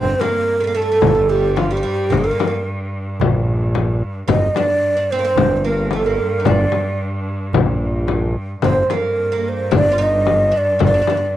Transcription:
Already playing: G1 G2 C4 C5
0.20 A#3 A#4, darbuka tek, frame drum
0.60 A3 A#3
0.67 A#3
0.74 A3 A4
0.82 A3
0.92 A3
1.01 G1 A3, frame drum, darbuka dum
1.07 A3
1.15 A3
1.29 G3 G4
1.56 F3 F4, darbuka tek, frame drum
1.71 G3 G4
1.77 F3
1.83 G3
2.10 G1 A#3, darbuka dum, frame drum
2.14 A#3 A#4
2.24 A#3
2.31 A#3
2.38 A#3, darbuka tek, frame drum
2.47 A#3
3.20 A#1, darbuka dum, frame drum
3.75 darbuka tek, frame drum
4.28 G1 G2 D#4 D#5, darbuka dum, frame drum
4.55 D4 D5, darbuka tek, frame drum
4.97 D4
5.11 C4 C5
5.19 A#3
5.25 C4
5.36 G1, darbuka dum, frame drum
5.57 C5
5.64 A#3 A#4
5.91 A3 A4, darbuka tek, frame drum
6.05 A#3 A#4
6.40 D#4
6.45 G1 D4 D5, darbuka dum, frame drum
6.72 darbuka tek, frame drum
6.98 darbuka ka
7.53 A#1, darbuka dum, frame drum
8.08 darbuka tek, frame drum
8.62 G1 G2 C4 C5, frame drum, darbuka dum
8.83 C5
8.90 A#3 A#4, darbuka tek, frame drum
9.32 A#3
9.49 C5
9.71 G1 D4, frame drum, darbuka dum
9.75 D5
9.92 F4
9.98 D#4
10.02 D#5
10.26 darbuka tek, frame drum
10.52 D4
10.57 D5
10.79 G1 D4, frame drum, darbuka dum
10.84 D4 D5
10.94 D4
11.02 D4
11.07 D4, darbuka tek, frame drum
11.17 D4

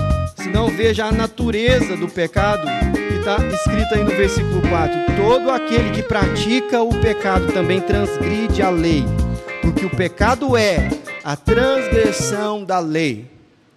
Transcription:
Already playing: G1
0.00 D#5
0.10 F1, kick, closed hi-hat, shaker
0.26 closed hi-hat, shaker
0.38 G#3 D#4 G4, closed hi-hat, shaker
0.54 F1, kick, snare, closed hi-hat, shaker
0.67 G#3 D#4 G4, muted slap bass stroke, snare, shaker
0.82 F2, closed hi-hat, shaker
0.95 muted clean electric guitar stroke, closed hi-hat, shaker
1.11 C2 G#3 D#4 G4, kick, snare, closed hi-hat, shaker
1.23 muted slap bass stroke, muted clean electric guitar stroke, closed hi-hat, shaker
1.40 D#2, muted clean electric guitar stroke, closed hi-hat, shaker
1.52 closed hi-hat, shaker
1.68 G#1 G#3 D#4 G#4, kick, snare, closed hi-hat, shaker
1.80 G#3 D#4 G4, snare, shaker
1.96 snare, closed hi-hat, shaker
2.08 muted clean electric guitar stroke, open hi-hat, shaker
2.25 muted clean electric guitar stroke, closed hi-hat, shaker
2.36 F1 D#5, kick, closed hi-hat, shaker
2.52 closed hi-hat, shaker
2.66 G#3 D#4 G4 F5, closed hi-hat, shaker
2.81 C2 F4, kick, snare, closed hi-hat, shaker
2.94 G#3 D#4 G4 G#4, snare, shaker
3.09 F2, shaker
3.22 A#4, muted clean electric guitar stroke, closed hi-hat, shaker
3.38 D#2 G#3 D#4 G#4 C5, kick, snare, closed hi-hat, shaker
3.50 D#5, muted slap bass stroke, muted clean electric guitar stroke, closed hi-hat, shaker
3.66 C2 G#3 D#4 G4 D#5, kick, closed hi-hat, shaker
3.78 F5, muted clean electric guitar stroke, kick, closed hi-hat, shaker
3.95 C2 D#5, muted clean electric guitar stroke, snare, closed hi-hat, shaker
4.08 G3 D4 G4 C5, snare, shaker
4.19 G#3 D#4, kick, shaker
4.23 A#4, snare
4.36 G#1 G#4, muted clean electric guitar stroke, open hi-hat, shaker
4.51 G1, muted clean electric guitar stroke, snare, closed hi-hat, shaker
4.63 F1 G#3 C4 D#4 F4 G4 G#4 C5, kick, snare, crash
5.07 F1 G#3 C4 D#4 G4 G#4 C5, kick, snare
5.52 D#4
5.76 F1 G#3 C4 D#4 G4 G#4 C5, kick, snare
5.96 C5
6.06 A#4
6.21 F1 G#3 C4 D#4 G#4 C5, kick, snare, crash
6.35 G#4
6.50 G#4
6.91 A#1 F4 G#4 C5, kick, closed hi-hat, shaker
7.07 shaker
7.19 G#4 A#4 C5 D5, closed hi-hat
7.36 F2, kick, snare, shaker
7.48 G#4 C5 D5, muted slap bass stroke, snare, closed hi-hat, shaker
7.63 A#2, shaker
7.76 F4, muted clean electric guitar stroke, closed hi-hat, shaker
7.92 G#2 G#4 C5 F5, kick, snare, shaker
8.05 G#4, muted clean electric guitar stroke, muted slap bass stroke, closed hi-hat, shaker
8.20 F2 G#4 C5 D5, shaker
8.34 muted clean electric guitar stroke, closed hi-hat, shaker
8.49 F2, muted clean electric guitar stroke, kick, snare, closed hi-hat, shaker
8.60 G#4 C5 D5, snare, closed hi-hat, shaker
8.77 kick, snare, shaker
8.90 C2, muted clean electric guitar stroke, closed hi-hat
9.05 G#1, muted clean electric guitar stroke, snare, shaker
9.18 A#1, kick, closed hi-hat, shaker
9.35 shaker
9.47 G#4 C5 D5, closed hi-hat
9.63 A#1, kick, snare, shaker
9.76 G#4 C5 D5, muted slap bass stroke, snare, closed hi-hat, shaker
9.92 A#2, shaker
10.04 muted clean electric guitar stroke, closed hi-hat, shaker
10.20 F2 G#4 C5 D5, kick, snare, closed hi-hat, shaker
10.33 muted clean electric guitar stroke, muted slap bass stroke, closed hi-hat, shaker
10.48 G#2, muted clean electric guitar stroke, shaker
10.61 closed hi-hat, shaker
10.76 C2 G#4 C5 F5, kick, snare, closed hi-hat, shaker
10.90 muted clean electric guitar stroke, snare, closed hi-hat, shaker
11.05 G#4 C5 D5, shaker
11.19 muted clean electric guitar stroke, closed hi-hat
11.35 muted clean electric guitar stroke, shaker
11.46 C2 G4 A#4 E5, kick, closed hi-hat, shaker
11.63 shaker
11.75 E4 A#4 C5 D#5, closed hi-hat
11.92 G2, kick, shaker
12.04 E4 A#4 D#5, muted slap bass stroke, snare, closed hi-hat, shaker
12.20 C3 A#4, shaker
12.32 G4, muted clean electric guitar stroke, closed hi-hat, shaker

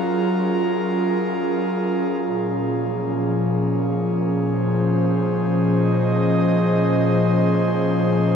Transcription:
Already playing: F#3 C#4 F4 G#4 A#4
2.25 A#2
2.69 F3
4.31 C5
5.50 D#5

